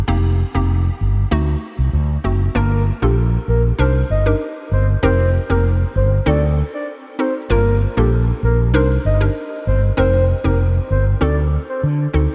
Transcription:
0.08 fretless electric bass F1, synth pluck A#3 C4 D#4 G4
0.55 fretless electric bass F1, synth pluck A#3 C4 D#4 G4
1.01 fretless electric bass G1
1.31 fretless electric bass D2, synth pluck A3 C4 D#4 F#4
1.78 fretless electric bass C2
1.93 fretless electric bass D2
2.24 fretless electric bass F#1, synth pluck A3 C4 D#4 F#4
2.55 fretless electric bass G1, synth pluck A#3 D4 F4 A#4, soft synth lead A#4
3.02 fretless electric bass A#1, synth pluck A#3 D4 F4 A4, soft synth lead G4
3.48 fretless electric bass A#1, soft synth lead A#4
3.79 fretless electric bass C2, synth pluck D4 D#4 G4 A#4, soft synth lead C5
4.10 fretless electric bass G1, soft synth lead D#5
4.26 synth pluck D4 D#4 G4 A#4
4.71 fretless electric bass G1, soft synth lead C5
5.03 fretless electric bass F1, synth pluck C4 D#4 G4 A#4, soft synth lead C5
5.50 fretless electric bass F1, synth pluck C4 D#4 G4 A#4, soft synth lead A#4
5.95 fretless electric bass G1, soft synth lead C5
6.26 fretless electric bass D2, synth pluck C4 D#4 F#4 A4, soft synth lead D5
6.74 soft synth lead D5
7.19 synth pluck C4 D#4 F#4 A4, soft synth lead C5
7.50 fretless electric bass G1, synth pluck A#3 D4 F4 A#4, soft synth lead A#4
7.97 fretless electric bass A#1, synth pluck A#3 D4 F4 A4, soft synth lead G4
8.43 fretless electric bass A#1, soft synth lead A#4
8.74 fretless electric bass C2, synth pluck D4 D#4 G4 A#4, soft synth lead C5
9.05 fretless electric bass G1, soft synth lead D#5
9.21 synth pluck D4 D#4 G4 A#4
9.67 fretless electric bass G1, soft synth lead C5
9.97 fretless electric bass F1, synth pluck C4 D#4 G4 A#4, soft synth lead C5
10.44 fretless electric bass F1, synth pluck C4 D#4 G4 A#4, soft synth lead A#4
10.90 fretless electric bass G1, soft synth lead C5
11.21 fretless electric bass D2, synth pluck C4 D#4 F#4 A4, soft synth lead D5
11.69 soft synth lead C5
11.83 fretless electric bass D3
12.13 fretless electric bass D2, synth pluck C4 D#4 F#4 A4

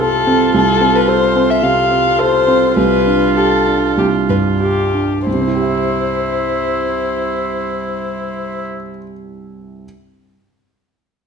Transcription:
Already playing: grand piano C2 C3 C4, viola F4
0.00 grand piano A4, violin A4
0.27 grand piano C4
0.54 grand piano C2, violin A4
0.81 grand piano C4
0.95 violin B4
1.08 grand piano A4, violin C5
1.35 grand piano C4
1.50 violin E5
1.63 grand piano C3, violin F5
1.90 grand piano C4
2.18 grand piano A4, violin C5
2.47 grand piano C4
2.77 grand piano C2, viola F4, violin B4
3.07 grand piano D4
3.36 grand piano G4, violin A4
3.66 grand piano D4
3.97 grand piano C2, violin G4
4.29 grand piano G2, violin B4
4.61 grand piano G4, violin G4
4.94 grand piano D4
5.26 grand piano C2, viola E4, violin C5
5.33 grand piano C3
5.41 grand piano C4
5.48 grand piano E4
5.55 grand piano G4
5.62 grand piano E5

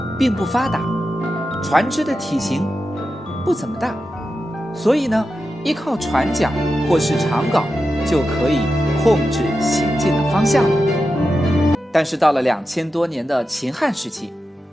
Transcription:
Already playing: tuba F1, double bass section F1, cello section F2, harp A#2 F3 F4, glockenspiel E6
0.08 harp A#3
0.37 harp F3, viola section A#3, violin section F4 D5, glockenspiel D6
0.65 tuba A1, double bass section A1, harp A2, cello section A2, glockenspiel C6
0.94 harp C4
1.23 viola section C4, harp F4 A4, violin section F4 F5, glockenspiel F6
1.51 double bass section G1, tuba G1, harp G2, cello section G2, glockenspiel E6
1.81 harp A#3
2.10 viola section A#3, harp E4 A#4, violin section G4 E5, glockenspiel G5
2.39 double bass section G1, tuba G1, cello section G2, harp G2, glockenspiel A5
2.68 harp C#4
2.96 viola section A3, violin section E4 C#5, harp E4 A4, glockenspiel E6
3.26 double bass section F1, tuba F1, harp F2, cello section F2, glockenspiel D6
3.57 harp D4
3.86 viola section A3, harp F4 A4, violin section F4 D5, glockenspiel A#5
4.17 double bass section A1, tuba A1, harp A2, cello section A2, glockenspiel A5
4.47 harp D4
4.77 viola section A3, violin section F4 D5, harp F4 A4
5.06 double bass section A1, tuba A1, cello section A2, harp A2, violin section E4
5.37 harp C#4, violin section F4
5.67 viola section A3, harp E4 A4, violin section G4 C#5
5.96 double bass section D2, cello section D2, tuba D2, harp D3, clarinet D4, french horn section F4, violin section F5, flute F5
6.11 harp A3
6.25 viola section A3 F4, harp D4, violin section D5
6.40 harp F4
6.54 viola section A3 F4, harp A4, french horn section A4, violin section D5 A5, flute A5
6.69 harp D5
6.83 tuba A1, double bass section A1, cello section A2, clarinet A#3, french horn section G4, harp F5, violin section G5, flute G5
6.98 harp A5
7.12 viola section A3 F4, violin section D5, harp F5
7.27 harp D5
7.41 viola section A3 F4, french horn section F4, harp A4, violin section D5 F5, flute F5
7.56 harp D4
7.70 double bass section D2, cello section D2, tuba D2, harp D3, clarinet A3, french horn section E4, flute E5, violin section E5
7.85 harp A3
7.99 clarinet G3, viola section A3 G4, harp C#4, violin section C#5
8.14 harp G4
8.28 clarinet A3, viola section A3 G4, harp A4, violin section C#5
8.42 harp C#5
8.56 double bass section D2, cello section D2, tuba D2, harp G5
8.70 harp A5
8.85 viola section A3 G4, violin section C#5, harp G5
8.99 harp C#5
9.14 viola section A3 G4, harp A4, violin section C#5
9.29 harp C#4
9.43 double bass section D2, tuba D2, cello section D2, harp D3, clarinet A3, french horn section F4, flute F5, violin section F5
9.57 harp A3
9.73 viola section A3 F4, violin section D5
9.86 harp F4
10.00 viola section A3 F4, harp A4, french horn section A4, violin section D5 A5, flute A5
10.14 harp D5
10.29 tuba A1, double bass section A1, cello section A2, clarinet G3, french horn section G4, harp F5, flute G5, violin section G5
10.43 harp A5
10.57 viola section A3 F4, violin section D5, harp F5
10.72 harp D5
10.87 viola section A3 F4, french horn section F4, harp A4, violin section D5 F5, flute F5
11.01 harp D4
11.14 tuba F1, double bass section F1, harp F2, cello section F2, clarinet A3, french horn section D4, flute D5, violin section D5
11.29 harp F3
11.43 viola section A3 F4, clarinet A#3, harp D4, violin section D5
11.59 harp F4

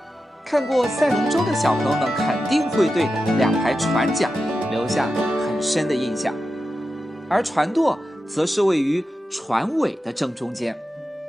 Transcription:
0.57 mandolin E5
0.72 mandolin F#5
0.83 steel-string acoustic guitar D3, five-string banjo A3, mandolin A5
0.98 five-string banjo D4, mandolin A5
1.10 steel-string acoustic guitar D3 A3 D4 F#4, five-string banjo A3, mandolin F#5
1.25 five-string banjo D4, mandolin A5
1.37 steel-string acoustic guitar A2, five-string banjo A3, mandolin B5
1.52 five-string banjo D4, mandolin A5
1.64 steel-string acoustic guitar D3 A3 D4 F#4, five-string banjo D4
1.79 five-string banjo D4, mandolin F#5
1.91 steel-string acoustic guitar D3, five-string banjo A3, mandolin F#5
2.06 five-string banjo D4, mandolin E5
2.17 steel-string acoustic guitar D3 A3 D4 F#4, five-string banjo A3, mandolin F#5
2.32 five-string banjo D4
2.45 steel-string acoustic guitar A2, five-string banjo A3
2.60 five-string banjo D4
2.72 steel-string acoustic guitar D3 A3 D4 F#4, five-string banjo D4, mandolin E5
2.86 five-string banjo D4, steel-string acoustic guitar D4 F#4, mandolin F#5
2.99 steel-string acoustic guitar A2, five-string banjo A3, mandolin A5
3.14 five-string banjo E4, mandolin A5
3.26 steel-string acoustic guitar E3 A3 C#4 E4, five-string banjo C#4, mandolin F#5
3.40 five-string banjo A3, mandolin G5
3.53 steel-string acoustic guitar E2, five-string banjo E4, mandolin A5
3.68 five-string banjo G4
3.80 steel-string acoustic guitar E3 A3 C#4 E4, five-string banjo A3, mandolin E5
3.94 steel-string acoustic guitar C#4 E4, five-string banjo E4
4.08 steel-string acoustic guitar D3, five-string banjo A3, mandolin F#5
4.22 five-string banjo D4
4.34 steel-string acoustic guitar D3 A3 D4 F#4, five-string banjo A3
4.48 five-string banjo D4, steel-string acoustic guitar D4 F#4
4.61 steel-string acoustic guitar A2, five-string banjo A3
4.76 five-string banjo D4
4.88 steel-string acoustic guitar D3 A3 D4 F#4, five-string banjo D4
5.03 five-string banjo D4, steel-string acoustic guitar D4 F#4
5.15 steel-string acoustic guitar D3 A3 D4 F#4, five-string banjo A3 D4, mandolin D5
5.20 five-string banjo F#4 A4

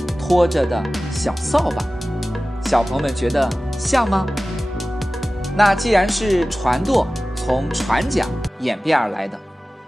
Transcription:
Already playing: wobble bass D2, ambient pad B3 F#4
0.08 kick, closed hi-hat
0.30 closed hi-hat
0.51 closed hi-hat
0.64 cross-stick
0.85 cross-stick
0.94 wobble bass D2, snare, closed hi-hat
1.16 kick, closed hi-hat
1.37 closed hi-hat
1.58 kick, closed hi-hat
1.71 cross-stick, closed hi-hat
1.80 wobble bass A1, kick, closed hi-hat
2.01 closed hi-hat
2.23 closed hi-hat
2.35 cross-stick
2.66 snare, closed hi-hat
2.70 wobble bass G#1
2.87 closed hi-hat
2.95 wobble bass G1
2.99 cross-stick
3.08 wobble bass C#2, closed hi-hat
3.30 closed hi-hat
3.42 closed hi-hat
3.51 kick, closed hi-hat
3.73 closed hi-hat
3.85 kick
3.94 closed hi-hat
4.07 cross-stick
4.28 cross-stick
4.37 wobble bass A1, snare, closed hi-hat
4.59 kick, closed hi-hat
4.80 closed hi-hat
5.02 kick, closed hi-hat
5.14 cross-stick, closed hi-hat
5.23 wobble bass F#1, kick, closed hi-hat
5.44 closed hi-hat
5.66 closed hi-hat
5.78 cross-stick
6.09 wobble bass F1, snare, closed hi-hat
6.30 closed hi-hat
6.38 wobble bass E1
6.42 cross-stick
6.51 wobble bass A1, closed hi-hat
6.73 closed hi-hat
6.85 closed hi-hat
6.94 kick, closed hi-hat
7.16 closed hi-hat
7.37 closed hi-hat
7.49 cross-stick
7.71 cross-stick
7.80 wobble bass A1, snare, closed hi-hat
8.02 kick, closed hi-hat
8.23 closed hi-hat
8.44 kick, closed hi-hat

